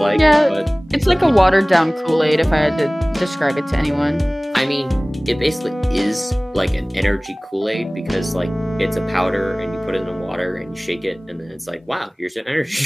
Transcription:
0.00 0.91 E3 medium
0.00 0.91 G#3 medium
0.00 0.91 B3 medium
0.00 0.91 C#4 medium
0.00 0.33 G#4 loud
0.19 kick medium
0.19 closed hi-hat medium
0.32 0.76 E4 loud
0.32 snare loud
0.32 closed hi-hat medium
0.55 closed hi-hat soft
0.67 kick medium
0.67 closed hi-hat medium
0.90 1.48 G#1 medium
0.90 closed hi-hat soft
1.02 1.77 C#4 loud
1.02 kick loud
1.02 closed hi-hat medium
1.37 kick medium
1.37 closed hi-hat medium
1.61 closed hi-hat soft
1.73 2.33 B3 loud
1.73 snare loud
1.73 closed hi-hat medium
2.08 2.40 E3 medium
2.08 2.41 G#3 medium
2.08 2.41 B3 medium
2.08 2.41 C#4 medium
2.08 closed hi-hat medium
2.31 2.44 A3 medium
2.31 closed hi-hat medium
2.43 2.72 D2 loud
2.43 3.73 E3 medium
2.43 3.73 F#3 medium
2.43 3.73 A3 medium
2.43 3.74 C#4 medium
2.43 3.17 E4 loud
2.43 kick loud
2.43 closed hi-hat medium
2.79 closed hi-hat medium
3.01 kick medium
3.01 closed hi-hat medium
3.15 3.88 C#4 loud
3.15 snare loud
3.15 closed hi-hat medium
3.37 closed hi-hat soft
3.50 closed hi-hat medium
3.72 4.30 E2 medium
3.72 kick medium
3.72 closed hi-hat soft
3.85 4.59 D4 loud
3.85 closed hi-hat medium
4.20 kick medium
4.20 closed hi-hat medium
4.43 closed hi-hat soft
4.56 5.02 C4 medium
4.56 snare loud
4.56 closed hi-hat medium
4.90 5.48 C2 loud
4.90 6.20 E3 medium
4.90 6.20 G3 medium
4.90 6.20 B3 medium
4.90 6.21 D4 medium
4.90 kick loud
4.90 closed hi-hat medium
5.14 closed hi-hat medium
5.26 7.35 B3 medium
5.26 closed hi-hat medium
5.49 closed hi-hat soft
5.61 closed hi-hat medium
5.83 kick loud
5.83 closed hi-hat medium
5.97 snare loud
5.97 closed hi-hat medium
6.31 kick medium
6.31 closed hi-hat medium
6.56 7.12 B1 medium
6.56 closed hi-hat soft
6.67 kick medium
6.67 closed hi-hat medium
6.90 closed hi-hat soft
7.02 7.24 A5 medium
7.02 kick medium
7.02 closed hi-hat medium
7.26 7.37 G5 medium
7.26 closed hi-hat soft
7.37 7.59 F#5 medium
7.62 7.83 E5 medium
7.73 8.05 E3 medium
7.73 8.05 G3 medium
7.73 8.06 B3 medium
7.73 8.06 E4 medium
7.85 8.07 D5 medium
8.06 11.94 A1 medium
8.06 11.92 E3 medium
8.06 11.67 A3 loud
8.06 11.95 B3 medium
8.06 11.94 G#4 medium
8.06 snare loud
8.11 11.96 C#4 medium

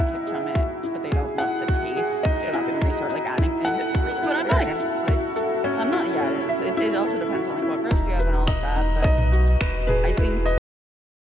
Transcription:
0.00 2.25 D#4 medium
0.00 0.83 E4 medium
0.00 3.10 D#5 medium
0.00 1.07 E5 medium
0.27 0.54 G#4 medium
0.27 shaker medium
0.55 0.82 F#4 medium
0.55 kick medium
0.83 1.00 E4 medium
0.83 shaker medium
1.12 1.39 G#4 medium
1.12 kick medium
1.38 1.67 E4 medium
1.38 2.27 F#5 loud
1.38 shaker medium
1.68 1.95 F#4 medium
1.68 kick medium
1.96 2.23 G#4 loud
1.96 shaker medium
2.23 2.41 D#4 medium
2.23 3.33 D#5 medium
2.23 kick loud
2.53 2.80 E4 loud
2.53 shaker medium
2.82 3.09 D#4 medium
2.82 kick loud
3.10 3.26 D#5 medium
3.10 shaker medium
3.38 3.65 E4 medium
3.38 kick loud
3.65 3.93 A4 medium
3.65 4.53 F#5 loud
3.65 shaker medium
3.95 4.22 F#4 medium
3.95 kick loud
4.23 4.39 E4 medium
4.23 shaker medium
4.50 4.78 A4 medium
4.50 5.60 E5 loud
4.50 kick loud
4.79 5.06 E4 medium
4.79 shaker medium
5.08 5.35 F#4 loud
5.08 kick loud
5.36 5.63 A4 medium
5.36 shaker medium
5.64 5.81 C#4 loud
5.93 6.20 E4 loud
6.21 6.48 C#4 medium
6.49 6.65 E5 medium
6.77 7.04 E4 loud
7.06 7.33 A4 medium
7.34 7.61 F#4 medium
7.62 7.79 E4 medium
7.90 9.06 E1 medium
7.90 8.18 D#4 medium
7.90 kick loud
7.90 shaker soft
8.19 8.46 B4 medium
8.19 shaker medium
8.33 shaker soft
8.47 8.74 D#5 medium
8.47 finger snap medium
8.47 kick loud
8.47 mid tom medium
8.62 shaker soft
8.76 9.03 D#4 medium
8.76 shaker medium
9.02 9.56 B1 medium
9.02 9.20 D#4 medium
9.02 9.91 D#5 loud
9.02 kick loud
9.02 shaker soft
9.18 mid tom medium
9.32 9.48 F#4 medium
9.32 shaker medium
9.47 shaker soft
9.60 10.13 E1 medium
9.60 9.87 B4 medium
9.60 finger snap loud
9.60 kick loud
9.60 shaker soft
9.87 10.16 G#4 medium
9.87 10.58 B4 medium
9.87 mid tom medium
9.87 shaker medium
10.17 10.58 E1 loud
10.17 10.44 E4 medium
10.17 kick medium
10.17 shaker soft
10.46 10.58 D#5 loud
10.46 shaker medium

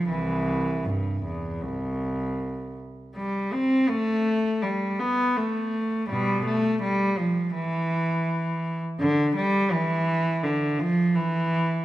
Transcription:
0.09 0.82 C2 medium
0.09 0.84 E3 medium
0.85 1.24 G2 medium
1.24 1.62 E2 medium
1.62 2.78 C2 medium
3.16 3.50 G3 medium
3.53 3.90 C4 medium
3.89 4.62 A3 medium
4.63 4.99 G3 medium
4.99 5.36 B3 medium
5.36 6.09 A3 medium
6.09 6.43 B2 medium
6.09 6.45 G3 medium
6.46 6.81 A3 medium
6.82 7.17 G3 medium
7.18 7.54 F3 medium
7.54 8.79 E3 medium
8.99 9.33 D3 medium
9.36 9.71 G3 medium
9.71 10.44 E3 medium
10.43 10.80 D3 medium
10.79 11.16 F3 medium
11.15 11.84 E3 medium

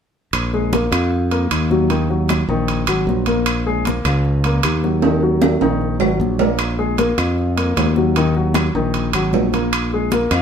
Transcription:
0.33 0.88 A#1 medium
0.33 high conga soft
0.33 high timbale medium
0.33 claves medium
0.53 0.69 G#3 medium
0.53 0.70 G#4 medium
0.53 high conga soft
0.73 0.89 A#3 medium
0.73 0.89 A#4 medium
0.73 high conga loud
0.73 high timbale medium
0.92 1.47 F2 medium
0.92 1.24 F4 medium
0.92 1.25 F5 medium
0.92 high timbale medium
0.92 claves medium
1.12 high conga soft
1.31 1.63 A#3 medium
1.31 1.64 A#4 medium
1.31 high conga soft
1.31 high timbale medium
1.51 2.43 D#2 medium
1.51 high conga medium
1.51 high timbale loud
1.51 claves medium
1.71 1.87 F#3 medium
1.71 1.87 F#4 medium
1.71 high conga medium
1.90 2.06 D#3 medium
1.90 2.06 D#4 medium
1.90 high timbale medium
2.10 2.42 F#3 medium
2.10 2.42 F#4 medium
2.10 high conga soft
2.29 high conga medium
2.29 high timbale medium
2.29 claves medium
2.49 2.85 A#1 medium
2.49 2.81 D#3 medium
2.49 2.81 D#4 medium
2.68 high conga soft
2.68 high timbale medium
2.87 3.06 G#1 medium
2.87 3.20 F#3 medium
2.87 3.20 F#4 medium
2.87 high conga soft
2.87 high timbale medium
2.87 claves medium
3.07 3.99 A#1 medium
3.07 high conga medium
3.26 3.59 A#3 medium
3.26 3.60 A#4 medium
3.26 high conga medium
3.26 high timbale medium
3.46 high conga soft
3.46 high timbale medium
3.46 claves medium
3.66 3.82 G#3 medium
3.66 3.82 G#4 medium
3.66 high conga soft
3.85 4.02 A#3 medium
3.85 4.02 A#4 medium
3.85 high conga medium
3.85 high timbale medium
4.05 4.60 C#2 loud
4.05 4.38 F4 medium
4.05 4.38 F5 medium
4.05 high timbale medium
4.05 claves medium
4.25 high conga soft
4.44 4.77 A#3 medium
4.44 4.77 A#4 medium
4.44 high conga soft
4.44 high timbale medium
4.63 5.56 D#2 medium
4.63 high conga medium
4.63 high timbale loud
4.63 claves medium
4.84 5.00 F#3 medium
4.84 5.00 F#4 medium
4.84 high conga medium
5.02 5.19 D#3 medium
5.02 5.19 D#4 medium
5.02 high conga soft
5.02 high timbale medium
5.22 5.55 F#3 medium
5.22 5.55 F#4 medium
5.22 high conga soft
5.41 high conga medium
5.41 high timbale medium
5.41 claves medium
5.61 5.98 A#1 medium
5.61 5.94 D#3 medium
5.61 5.94 D#4 medium
5.61 high timbale medium
5.81 high conga soft
6.00 6.19 G#1 medium
6.00 6.33 F#3 medium
6.00 6.33 F#4 medium
6.00 high conga soft
6.00 low timbale medium
6.00 claves medium
6.20 7.12 A#1 medium
6.20 high conga medium
6.39 6.72 A#3 medium
6.39 6.72 A#4 medium
6.39 high conga medium
6.39 low timbale medium
6.59 high conga soft
6.59 high timbale medium
6.59 claves medium
6.79 6.95 G#3 medium
6.79 6.95 G#4 medium
6.79 high conga soft
6.98 7.15 A#3 medium
6.98 7.15 A#4 medium
6.98 high conga medium
6.98 high timbale medium
7.18 7.73 F2 medium
7.18 7.50 F4 medium
7.18 7.50 F5 medium
7.18 high timbale medium
7.18 claves medium
7.38 high conga soft
7.57 7.89 A#3 medium
7.57 7.89 A#4 medium
7.57 high conga soft
7.57 high timbale medium
7.77 8.69 D#2 medium
7.77 high conga medium
7.77 high timbale medium
7.77 low timbale medium
7.77 claves soft
7.96 8.13 F#3 medium
7.96 8.13 F#4 medium
7.96 high conga medium
8.15 8.33 D#3 medium
8.15 8.33 D#4 medium
8.15 high conga soft
8.15 high timbale medium
8.35 8.68 F#3 medium
8.35 8.68 F#4 medium
8.35 high conga soft
8.54 high conga loud
8.54 high timbale medium
8.54 claves medium
8.75 9.11 A#1 medium
8.75 9.07 D#3 medium
8.75 9.07 D#4 medium
8.94 high conga soft
8.94 high timbale medium
9.13 9.32 G#1 medium
9.13 9.46 F#3 medium
9.13 9.47 F#4 medium
9.13 high conga soft
9.13 high timbale medium
9.13 claves medium
9.33 10.26 A#1 medium
9.33 high conga medium
9.33 low timbale medium
9.53 9.86 A#3 medium
9.53 9.86 A#4 medium
9.53 high conga medium
9.53 high timbale medium
9.73 high conga soft
9.73 high timbale medium
9.73 claves medium
9.92 10.09 G#3 medium
9.92 10.09 G#4 medium
9.92 high conga soft
10.12 10.29 A#3 medium
10.12 10.29 A#4 medium
10.12 high conga loud
10.12 high timbale medium
10.31 10.41 F2 medium
10.31 10.41 F4 medium
10.31 10.41 F5 medium
10.31 high timbale medium
10.31 claves medium

